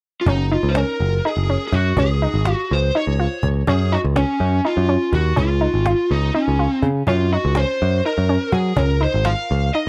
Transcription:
0.21 lead electric guitar F4
0.26 picked electric bass F#1, synth arpeggio sound C#4, lead electric guitar D#4, cajon bass
0.51 synth arpeggio sound D#4, lead electric guitar F4
0.63 picked electric bass C#2
0.69 lead electric guitar C5
0.75 synth arpeggio sound C#4, lead electric guitar A#4, cajon slap
1.00 picked electric bass F#1
1.24 synth arpeggio sound D#4, lead electric guitar G#4, cajon slap
1.37 picked electric bass F#1
1.50 synth arpeggio sound C#4
1.68 lead electric guitar G#4
1.72 picked electric bass F#2, lead electric guitar F#4, cajon bass
1.97 picked electric bass C#2, synth arpeggio sound C#4, lead electric guitar G#4, cajon bass
2.22 synth arpeggio sound D#4
2.34 picked electric bass G#1
2.45 synth arpeggio sound F4, cajon slap
2.54 lead electric guitar F#4
2.70 picked electric bass C#2, lead electric guitar C5, cajon slap
2.94 synth arpeggio sound D#4, lead electric guitar C#5, cajon slap
3.07 picked electric bass C#2
3.20 synth arpeggio sound F4
3.43 picked electric bass C#2, cajon bass
3.67 picked electric bass F#2, synth arpeggio sound C#4, lead electric guitar G#4, cajon bass
3.92 synth arpeggio sound D#4, lead electric guitar F#4
4.04 picked electric bass C#2
4.16 synth arpeggio sound C#4, lead electric guitar C#4, cajon slap
4.40 picked electric bass F#2
4.65 synth arpeggio sound D#4, lead electric guitar F4
4.77 picked electric bass F#2
4.89 synth arpeggio sound C#4
5.12 picked electric bass D#2, lead electric guitar F#4, cajon bass
5.36 picked electric bass C#2, synth arpeggio sound C#4, lead electric guitar F4, cajon bass
5.61 synth arpeggio sound D#4, cajon slap
5.74 picked electric bass G#1
5.86 synth arpeggio sound F4, cajon slap
6.11 picked electric bass C#2, lead electric guitar D#4
6.35 lead electric guitar C#4, synth arpeggio sound D#4
6.48 picked electric bass C#2
6.59 synth arpeggio sound F4
6.73 lead electric guitar C4
6.82 picked electric bass C#3, cajon bass
7.07 picked electric bass F#2, synth arpeggio sound C#4, lead electric guitar F4, cajon bass
7.33 synth arpeggio sound D#4, lead electric guitar F#4
7.45 picked electric bass C#2
7.55 synth arpeggio sound C#4, lead electric guitar C5, cajon slap
7.80 picked electric bass F#2, cajon slap
8.06 synth arpeggio sound D#4, lead electric guitar A#4
8.18 picked electric bass F#2
8.29 synth arpeggio sound C#4
8.52 picked electric bass F#3, lead electric guitar G#4, cajon bass, cajon slap
8.76 picked electric bass C#2, synth arpeggio sound C#4, lead electric guitar A#4, cajon bass
9.01 synth arpeggio sound D#4, lead electric guitar C5
9.14 picked electric bass G#1
9.25 synth arpeggio sound F4, lead electric guitar F5, cajon slap
9.51 picked electric bass C#2
9.74 synth arpeggio sound D#4, lead electric guitar D#5

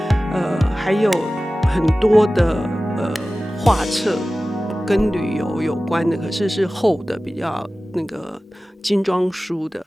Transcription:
Already playing: clean electric guitar G#3 D#4 F#4, fm electric piano D#4 F#4 G#4 D#5 F#5 G#5
0.10 clean electric guitar D#3 F#4, analog synth pad D#3 A#3 C#4 F#4, fm electric piano F#3 A#3 C#4 G#4 G#5, kick
0.36 clean electric guitar C#4
0.61 clean electric guitar A#3, kick
0.86 clean electric guitar C#4
1.12 clean electric guitar A#3, fm electric piano A#4 A#5, finger snap
1.37 clean electric guitar F#4
1.63 clean electric guitar C#4, kick
1.88 clean electric guitar F#4, kick
2.13 clean electric guitar G#2 D#4, fm electric piano F#3 A#3 B3 G#4 G#5, analog synth pad G#3 D#4 G#4
2.39 clean electric guitar B3, kick
2.64 clean electric guitar F#3
2.90 clean electric guitar B3
3.15 clean electric guitar F#3, finger snap
3.41 clean electric guitar D#4
3.63 clean electric guitar G#2 F#3, fm electric piano G#3 D#4, analog synth pad G#3 B3 D#4 F#4, kick, crash
3.67 clean electric guitar B3, fm electric piano F#4 A#4 B4
3.73 clean electric guitar D#4

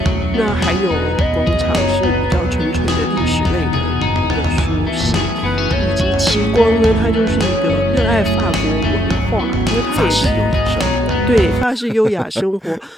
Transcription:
Already playing: clean electric guitar A3 C#4 G#4, ambient pad F#4
0.06 fingered electric bass E1, ambient pad E3 B3 D#4 G#5, clean electric guitar F#3, kick, floor tom
0.34 clean electric guitar B3
0.48 fingered electric bass E1, floor tom
0.62 clean electric guitar G#4, snare
0.90 fingered electric bass E1, clean electric guitar D#4, soft synth lead B4
1.19 fingered electric bass E1, clean electric guitar B3, soft synth lead D#5, kick, floor tom
1.47 fingered electric bass E1, clean electric guitar G#4, soft synth lead D#5, kick
1.61 floor tom
1.75 fingered electric bass F#1, clean electric guitar D#4, soft synth lead C#5, snare
2.03 fingered electric bass F#1, clean electric guitar B3, soft synth lead B4, floor tom
2.31 fingered electric bass E1, clean electric guitar F#3, kick, floor tom
2.60 clean electric guitar B3
2.75 fingered electric bass E1, floor tom
2.88 clean electric guitar G#4, snare
3.17 fingered electric bass E1, clean electric guitar D#4, floor tom
3.45 fingered electric bass E1, clean electric guitar B3, kick, snare
3.73 fingered electric bass E1, clean electric guitar G#4, high tom
4.02 fingered electric bass F#1, clean electric guitar D#4, mid tom
4.16 mid tom
4.30 fingered electric bass E1, clean electric guitar B3, floor tom
4.44 floor tom
4.58 fingered electric bass F#1, clean electric guitar E3, ambient pad F#3 A3 C#4 E4, kick, floor tom
4.87 clean electric guitar A3
5.00 fingered electric bass F#1, floor tom
5.14 clean electric guitar G#4, snare
5.43 fingered electric bass F#1, clean electric guitar B3, soft synth lead B4
5.58 clean electric guitar C#4
5.71 fingered electric bass F#1, clean electric guitar A3, soft synth lead C#5, kick, floor tom
6.00 fingered electric bass F#1, clean electric guitar F#4, kick
6.14 floor tom
6.27 fingered electric bass G#1, clean electric guitar C#4, soft synth lead G#4, snare
6.56 fingered electric bass E1, clean electric guitar A3, soft synth lead A4, floor tom
6.84 fingered electric bass F#1, clean electric guitar E3, kick, floor tom
7.14 clean electric guitar A3, soft synth lead B4
7.27 fingered electric bass F#1, floor tom
7.41 clean electric guitar G#4, soft synth lead C#5, snare
7.69 fingered electric bass F#1, clean electric guitar C#4
7.97 fingered electric bass F#1, clean electric guitar A3, kick, floor tom
8.26 fingered electric bass F#1, clean electric guitar G#4
8.40 floor tom
8.54 fingered electric bass G#1, clean electric guitar C#4, snare
8.83 fingered electric bass F#1, clean electric guitar A3, floor tom
9.10 fingered electric bass G#1, clean electric guitar F#3, ambient pad G#3 B3 F#4, kick, floor tom
9.39 clean electric guitar B3
9.53 fingered electric bass G#1, floor tom
9.67 clean electric guitar G#4, snare
9.96 fingered electric bass G#1, clean electric guitar D#4, soft synth lead B4
10.24 fingered electric bass G#1, clean electric guitar B3, soft synth lead D#5, kick, floor tom
10.52 fingered electric bass G#1, clean electric guitar G#4, soft synth lead D#5, kick
10.67 floor tom
10.80 fingered electric bass B1, clean electric guitar D#4, soft synth lead C#5, snare
11.08 fingered electric bass F#1, clean electric guitar B3, soft synth lead B4, floor tom
11.38 fingered electric bass G#1, clean electric guitar F#3, kick, floor tom

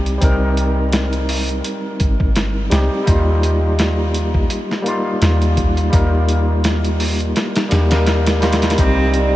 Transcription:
Already playing: 808-style bass C2, tine electric piano G3 C4 D#4 G4
0.06 closed hi-hat
0.18 808-style bass C2, tine electric piano G3 C4 D#4, kick, closed hi-hat
0.24 tine electric piano A#4
0.57 closed hi-hat
0.93 snare, closed hi-hat
1.13 closed hi-hat
1.29 open hi-hat
1.49 closed hi-hat
1.64 closed hi-hat
2.00 808-style bass G1, kick, closed hi-hat
2.20 808-style bass G1, kick
2.36 snare, closed hi-hat
2.70 808-style bass C2, tine electric piano G3 C4 D#4 G4, snare, closed hi-hat
3.04 808-style bass D#2, tine electric piano G3 A#3 D#4, kick, closed hi-hat
3.09 tine electric piano F4
3.43 closed hi-hat
3.79 snare, closed hi-hat
4.14 closed hi-hat
4.34 kick
4.50 closed hi-hat
4.71 snare
4.82 tine electric piano G3 A#3 D#4, closed hi-hat
4.88 tine electric piano F4
5.22 808-style bass D#2, snare, closed hi-hat
5.42 closed hi-hat
5.57 kick, closed hi-hat
5.77 closed hi-hat
5.90 808-style bass D#2, tine electric piano G3 A#3 D#4, kick, closed hi-hat
5.96 tine electric piano A#4
6.29 closed hi-hat
6.64 snare, closed hi-hat
6.84 closed hi-hat
7.00 open hi-hat
7.20 closed hi-hat
7.36 snare, closed hi-hat
7.56 snare, closed hi-hat
7.69 808-style bass D#2, tine electric piano G3 A#3 D#4 G4, snare, closed hi-hat
7.89 tine electric piano G3 A#3 D#4 A#4, snare, closed hi-hat
8.07 snare, closed hi-hat
8.27 snare, closed hi-hat
8.41 tine electric piano G3 A#3 D#4 F4, snare, closed hi-hat
8.52 snare, closed hi-hat
8.62 snare, closed hi-hat
8.70 snare, closed hi-hat
8.75 808-style bass C2, tine electric piano G3 C4, analog synth pad D5, kick, closed hi-hat
8.79 cello C4, tine electric piano D#4 G4
9.14 closed hi-hat

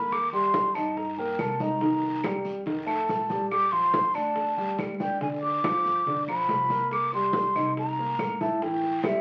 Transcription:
Already playing: upright bass D#2, grand piano A#3 A#4, flute B5
0.11 flute D6, high bongo, high conga, long guiro, claves
0.32 grand piano G3 G4, flute C6, high conga
0.54 high bongo, high conga, short guiro
0.75 upright bass G2, grand piano D#4 D#5, flute A5, high conga, short guiro, claves
0.97 flute A#5, high bongo, high conga, long guiro
1.18 grand piano A#3 A#4, flute G5, high conga
1.39 upright bass C2, flute A5, high bongo, low bongo, high conga, short guiro, claves
1.60 grand piano D#4 D#5, flute A#5, high conga, short guiro
1.81 grand piano D#3 D#4, high bongo, high conga, long guiro
2.03 high bongo, high conga
2.23 grand piano G3 G4, high bongo, high conga, short guiro, claves
2.45 upright bass F2, high bongo, high conga, short guiro
2.66 grand piano D#3 D#4, high bongo, high conga, long guiro
2.86 grand piano A3 A4, flute A5, high bongo, high conga, claves
3.08 upright bass A#1, high bongo, low bongo, high conga, short guiro
3.29 grand piano G3 G4, high conga, short guiro
3.50 flute D6, high bongo, high conga, long guiro, claves
3.72 grand piano F3 F4, flute C6, high conga
3.94 high bongo, high conga, short guiro
4.15 upright bass D2, grand piano D4 D5, flute A5, high conga, short guiro, claves
4.36 high bongo, high conga, long guiro
4.57 grand piano G3 G4, high conga
4.78 upright bass D2, high bongo, low bongo, high conga, short guiro, claves
5.00 grand piano D4 D5, flute G5, high conga, short guiro
5.21 grand piano D3 D4, flute G#5, high bongo, high conga, long guiro
5.43 flute D6, high bongo, high conga
5.64 grand piano F3 F4, high bongo, high conga, short guiro, claves
5.85 upright bass G1, high bongo, high conga, short guiro
6.06 grand piano D3 D4, high bongo, high conga, long guiro
6.27 upright bass B1, grand piano F3 F4, flute B5, high bongo, high conga, claves
6.49 upright bass C2, high bongo, low bongo, high conga, short guiro
6.70 grand piano A#3 A#4, high conga, short guiro
6.91 flute D6, high bongo, high conga, long guiro, claves
7.13 grand piano G3 G4, flute C6, high conga
7.33 high bongo, high conga, short guiro
7.55 upright bass C2, grand piano D#4 D#5, high conga, short guiro, claves
7.77 flute A#5, high bongo, high conga, long guiro
7.98 grand piano A#3 A#4, high conga
8.19 upright bass A1, high bongo, low bongo, high conga, short guiro, claves
8.41 grand piano E4 E5, flute A5, high conga, short guiro
8.62 grand piano E3 E4, flute G5, high bongo, high conga, long guiro
8.83 high bongo, high conga
9.04 grand piano G3 G4, flute E5, high bongo, high conga, short guiro, claves

